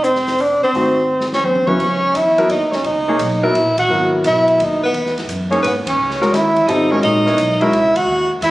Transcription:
0.00 0.58 F1 medium
0.00 0.42 C4 medium
0.00 closed hi-hat soft
0.05 0.43 C5 medium
0.15 snare soft
0.27 snare soft
0.27 open hi-hat soft
0.38 0.63 D4 medium
0.38 0.63 D5 medium
0.38 open hi-hat soft
0.62 1.29 C4 medium
0.62 1.29 C5 medium
0.62 muted upright bass stroke soft
0.73 1.63 G#1 medium
0.73 0.95 A3 soft
0.73 0.96 C4 soft
0.73 0.96 D#4 soft
0.73 0.95 F#4 medium
0.73 open hi-hat soft
1.20 snare soft
1.33 1.48 C#4 medium
1.33 1.46 C#5 medium
1.33 snare soft
1.44 1.70 C4 medium
1.44 1.68 C5 medium
1.44 mid tom soft
1.55 mid tom medium
1.67 1.78 D2 medium
1.67 1.78 C#3 soft
1.67 1.78 F#3 soft
1.67 1.79 B3 soft
1.67 2.17 C#4 medium
1.67 1.78 E4 soft
1.67 1.78 B4 medium
1.67 2.16 C#5 medium
1.67 mid tom medium
1.79 2.13 C#2 medium
1.79 kick medium
1.79 crash medium
2.14 2.48 E2 medium
2.14 2.50 E4 medium
2.14 2.50 E5 medium
2.14 hi-hat pedal medium
2.14 ride medium
2.38 2.49 F#3 medium
2.38 2.49 B3 medium
2.38 2.49 E4 medium
2.38 2.49 A#4 medium
2.38 ride soft
2.49 2.83 D#2 medium
2.49 2.77 D#4 medium
2.49 2.73 D#5 medium
2.49 ride medium
2.71 2.85 C#4 medium
2.71 2.84 C#5 medium
2.71 snare soft
2.84 3.18 C#2 medium
2.84 3.45 D#4 medium
2.84 3.45 D#5 medium
2.84 ride soft
3.08 3.19 A#3 medium
3.08 3.19 D#4 medium
3.08 3.19 G#4 medium
3.08 3.19 C#5 medium
3.19 3.53 B1 medium
3.19 hi-hat pedal soft
3.19 ride medium
3.43 3.54 F#3 medium
3.43 3.54 B3 medium
3.43 3.54 E4 medium
3.43 3.78 E4 medium
3.43 3.54 A#4 medium
3.43 3.78 E5 medium
3.53 3.88 A#1 medium
3.53 ride medium
3.77 4.10 F#4 loud
3.77 4.11 F#5 medium
3.77 kick medium
3.77 ride medium
3.88 4.23 G#1 medium
3.88 4.87 F#3 medium
3.88 4.87 B3 soft
3.88 4.87 E4 soft
3.88 4.87 A#4 medium
4.24 4.58 B1 medium
4.24 4.65 E4 loud
4.24 4.62 E5 medium
4.24 hi-hat pedal soft
4.24 ride medium
4.48 ride soft
4.58 4.92 D#2 medium
4.58 4.83 D#5 medium
4.58 ride medium
4.63 4.84 D#4 medium
4.83 5.16 B3 medium
4.83 5.15 B4 medium
4.93 5.27 E2 medium
4.93 ride medium
5.06 snare soft
5.18 snare soft
5.18 ride soft
5.27 5.62 F#2 medium
5.27 hi-hat pedal medium
5.27 ride medium
5.51 5.62 A#3 medium
5.51 5.64 C#4 medium
5.51 5.62 D#4 medium
5.51 5.62 G#4 medium
5.51 5.62 C#5 medium
5.51 ride soft
5.62 5.84 G#2 medium
5.62 5.73 B4 medium
5.62 ride medium
5.67 5.76 B3 medium
5.87 6.36 C#4 medium
5.87 6.34 C#5 medium
5.87 muted upright bass stroke soft
5.87 kick medium
5.87 ride medium
5.97 6.31 C#2 medium
6.10 snare soft
6.21 6.32 G#3 medium
6.21 6.32 C#4 medium
6.21 6.32 F#4 medium
6.21 6.32 A#4 medium
6.21 snare soft
6.32 6.66 D#2 medium
6.32 6.71 E4 medium
6.32 6.68 E5 medium
6.32 snare soft
6.32 hi-hat pedal medium
6.32 ride medium
6.56 kick medium
6.56 ride soft
6.67 7.01 G#1 medium
6.67 6.88 G3 medium
6.67 6.89 C4 medium
6.67 6.93 D#4 medium
6.67 6.89 F4 medium
6.67 6.89 A4 medium
6.67 6.93 D#5 medium
6.67 ride medium
6.91 7.21 G#3 medium
6.91 7.21 C#4 medium
6.91 7.03 C#4 medium
6.91 7.21 F#4 soft
6.91 7.21 A#4 medium
6.91 7.02 C#5 medium
7.02 7.36 A#1 medium
7.02 7.62 D#4 loud
7.02 7.62 D#5 medium
7.02 ride medium
7.26 7.37 B3 medium
7.26 7.37 E4 medium
7.26 7.37 A#4 medium
7.26 7.37 C#5 medium
7.26 snare soft
7.36 7.70 B1 medium
7.36 hi-hat pedal medium
7.36 ride medium
7.61 7.71 G#3 medium
7.61 7.71 C#4 medium
7.61 7.98 E4 medium
7.61 7.72 F#4 medium
7.61 7.72 A#4 medium
7.61 7.97 E5 medium
7.61 ride soft
7.71 8.05 C#2 medium
7.71 ride medium
7.95 8.31 F#4 loud
7.95 8.30 F#5 medium
7.95 kick medium
7.95 ride medium
8.07 8.40 D#2 medium
8.41 8.50 E2 medium
8.41 8.50 E4 loud
8.41 8.50 E5 medium
8.41 snare soft
8.41 hi-hat pedal medium
8.41 ride medium

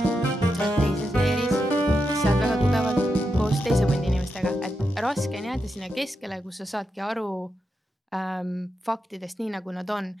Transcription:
0.00 0.20 A#3 medium
0.04 0.30 D4 medium
0.04 0.30 F4 medium
0.04 0.30 A#4 medium
0.04 high conga medium
0.04 short guiro medium
0.22 0.32 C4 medium
0.22 low conga medium
0.22 short guiro medium
0.41 0.49 F2 loud
0.41 0.50 A#3 medium
0.41 high conga soft
0.41 long guiro medium
0.60 0.94 G#3 loud
0.77 0.86 D2 medium
0.77 1.03 D4 medium
0.77 1.03 F4 medium
0.77 1.03 A#4 medium
0.77 high conga medium
0.77 low conga medium
0.77 short guiro medium
0.97 short guiro medium
1.14 1.23 G1 loud
1.14 1.48 B3 loud
1.14 high conga soft
1.14 long guiro medium
1.50 1.69 C4 loud
1.50 1.76 D4 medium
1.50 1.76 G4 medium
1.50 1.77 B4 medium
1.50 high conga medium
1.50 short guiro medium
1.70 2.04 D4 loud
1.70 short guiro medium
1.88 1.96 D2 medium
1.88 high conga soft
1.88 long guiro medium
2.08 2.41 D4 loud
2.24 2.32 B1 medium
2.24 2.49 D4 medium
2.24 2.50 G4 medium
2.24 2.50 B4 medium
2.24 high conga medium
2.24 short guiro medium
2.43 3.66 B3 medium
2.43 short guiro medium
2.60 2.69 G1 medium
2.60 high conga soft
2.60 long guiro medium
2.96 3.22 D4 medium
2.96 3.22 G4 medium
2.96 3.23 B4 medium
2.96 high conga medium
2.96 short guiro medium
3.15 high conga medium
3.15 short guiro medium
3.34 3.42 D2 medium
3.34 long guiro medium
3.51 3.69 G5 medium
3.51 low conga medium
3.70 3.78 B1 medium
3.70 3.96 D4 medium
3.70 3.96 G4 medium
3.70 3.96 B4 medium
3.70 4.04 F5 medium
3.70 low conga medium
3.70 short guiro medium
3.88 low conga medium
3.88 short guiro medium
4.06 4.14 C2 medium
4.06 high conga soft
4.06 long guiro medium
4.43 4.69 D#4 medium
4.43 4.69 G4 medium
4.43 4.69 C5 medium
4.43 high conga medium
4.43 short guiro medium
4.62 short guiro medium
4.80 4.88 G2 loud
4.80 high conga soft
4.80 long guiro medium
5.16 5.25 G2 medium
5.16 5.42 D#4 medium
5.16 5.42 G4 medium
5.16 5.42 C5 medium
5.16 high conga medium
5.16 short guiro medium
5.35 short guiro medium
5.53 5.62 C2 medium
5.53 high conga soft
5.53 long guiro medium
5.89 6.16 D#4 medium
5.89 6.16 G4 medium
5.89 6.16 C5 medium
5.89 high conga medium
5.89 short guiro medium
6.08 short guiro medium
6.27 6.35 G2 medium
6.27 high conga soft
6.27 long guiro medium
6.46 6.62 G5 medium
6.63 6.72 G2 medium
6.63 6.89 D#4 medium
6.63 6.89 G4 medium
6.63 6.89 C5 medium
6.63 6.80 F5 medium
6.63 high conga medium
6.63 short guiro medium
6.82 6.99 D#5 medium
6.82 short guiro medium

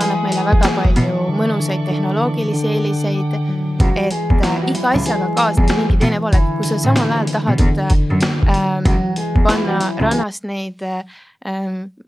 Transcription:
0.00 0.33 E3 medium
0.00 0.96 F#3 medium
0.00 0.49 G#3 medium
0.00 0.49 G#4 medium
0.00 0.94 B4 medium
0.00 0.94 E5 medium
0.00 0.92 F#5 medium
0.00 0.94 D#6 medium
0.00 closed hi-hat loud
0.32 0.94 E3 medium
0.32 closed hi-hat medium
0.52 0.81 G#3 medium
0.52 0.80 G#4 medium
0.52 kick medium
0.63 snare loud
0.63 snare medium
0.63 closed hi-hat loud
0.85 kick medium
0.95 1.05 B2 loud
0.95 2.21 E3 medium
0.95 3.77 A4 medium
0.95 2.52 D5 medium
0.95 2.52 E5 medium
0.95 2.52 C#6 medium
0.95 closed hi-hat medium
1.28 1.58 D3 medium
1.59 1.89 D3 medium
1.91 2.52 D3 medium
2.22 2.54 E3 medium
2.53 2.84 D3 medium
2.53 3.79 F#5 medium
2.53 3.79 G5 medium
2.53 3.79 D6 medium
2.85 3.80 D3 medium
3.48 3.80 F#3 medium
3.79 3.88 C#2 loud
3.79 4.10 E3 medium
3.79 4.09 F#3 medium
3.79 4.09 F#4 loud
3.79 kick loud
3.79 closed hi-hat medium
4.11 4.42 E3 medium
4.11 4.40 G#3 medium
4.11 4.40 G#4 medium
4.11 closed hi-hat medium
4.30 4.38 E2 medium
4.30 kick medium
4.43 5.05 E3 medium
4.43 4.61 E3 medium
4.43 4.60 E4 medium
4.43 snare loud
4.43 snare medium
4.43 closed hi-hat loud
4.62 4.74 F#3 medium
4.62 4.73 F#4 medium
4.74 5.04 E3 medium
4.74 6.01 F#3 medium
4.74 5.03 E4 medium
4.74 closed hi-hat medium
4.95 5.03 C#2 medium
5.06 5.37 E3 medium
5.06 5.55 G#3 medium
5.06 5.54 G#4 medium
5.06 closed hi-hat medium
5.37 6.00 E3 medium
5.37 closed hi-hat medium
5.57 5.66 E2 medium
5.57 5.86 G#3 medium
5.57 5.86 G#4 medium
5.57 kick medium
5.68 snare loud
5.68 snare medium
5.68 closed hi-hat loud
5.90 kick medium
6.01 6.10 B2 loud
6.01 7.26 E3 medium
6.01 closed hi-hat medium
6.33 6.63 D3 medium
6.33 7.75 E3 medium
6.33 7.74 E4 loud
6.33 kick loud
6.33 closed hi-hat medium
6.63 6.95 D3 medium
6.63 closed hi-hat medium
6.84 6.92 A2 medium
6.96 7.57 D3 medium
6.96 snare loud
6.96 closed hi-hat loud
7.27 7.59 E3 medium
7.27 closed hi-hat medium
7.47 7.55 B2 medium
7.58 7.68 E2 loud
7.58 7.89 D3 medium
7.58 kick loud
7.58 closed hi-hat medium
7.90 8.85 D3 medium
7.90 kick loud
7.90 closed hi-hat medium
8.11 8.19 F#2 medium
8.20 snare loud
8.20 snare medium
8.20 closed hi-hat loud
8.43 kick medium
8.54 8.85 F#3 medium
8.54 closed hi-hat medium
8.85 8.94 C#2 loud
8.85 9.15 E3 medium
8.85 9.14 F#3 medium
8.85 9.14 F#4 loud
8.85 kick loud
8.85 closed hi-hat medium
9.16 9.48 E3 medium
9.16 9.46 G#3 medium
9.16 9.46 G#4 medium
9.16 closed hi-hat medium
9.36 9.44 E2 medium
9.36 kick medium
9.49 10.10 E3 medium
9.49 9.67 E3 medium
9.49 9.66 E4 medium
9.49 snare loud
9.49 closed hi-hat medium
9.67 9.79 F#3 medium
9.67 9.79 F#4 medium
9.80 10.09 E3 medium
9.80 10.23 F#3 medium
9.80 10.09 E4 medium
9.80 closed hi-hat medium
10.00 10.08 C#2 medium
10.11 10.23 E3 medium
10.11 10.23 G#3 medium
10.11 10.23 G#4 medium
10.11 closed hi-hat medium

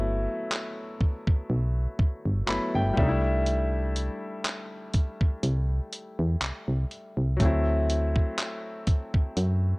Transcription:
0.00 0.28 G1 loud
0.00 2.42 F#3 medium
0.00 2.44 A3 medium
0.00 2.45 B3 medium
0.00 2.47 E4 medium
0.52 clap loud
1.01 kick medium
1.27 kick medium
1.50 1.87 B1 loud
1.99 kick medium
2.26 2.43 G1 medium
2.46 2.59 G1 soft
2.46 2.97 F#3 medium
2.46 2.95 A3 medium
2.46 2.98 B3 medium
2.46 2.73 B5 medium
2.46 clap loud
2.51 2.99 E4 medium
2.75 2.92 G1 medium
2.75 2.96 G5 medium
2.93 4.09 C2 loud
2.93 6.85 G3 medium
2.93 6.86 A3 medium
2.93 kick loud
2.98 6.88 D4 medium
2.98 3.43 E5 medium
3.02 3.07 D#4 medium
3.08 6.92 E4 medium
3.46 closed hi-hat medium
3.96 closed hi-hat medium
4.45 clap loud
4.45 closed hi-hat medium
4.93 kick medium
4.93 closed hi-hat medium
5.21 kick medium
5.43 5.81 C2 medium
5.43 closed hi-hat medium
5.93 closed hi-hat medium
6.19 6.36 E2 medium
6.41 6.52 C2 soft
6.41 clap loud
6.41 closed hi-hat medium
6.68 6.85 C2 medium
6.91 closed hi-hat medium
7.17 7.41 C2 medium
7.37 8.15 D2 loud
7.37 9.79 F#3 medium
7.37 9.79 A3 medium
7.37 kick loud
7.37 closed hi-hat medium
7.42 9.79 C4 medium
7.42 9.79 E4 medium
7.90 closed hi-hat medium
8.16 kick medium
8.38 clap loud
8.38 closed hi-hat medium
8.87 kick medium
8.87 closed hi-hat medium
9.14 kick medium
9.37 9.74 F#2 medium
9.37 closed hi-hat medium

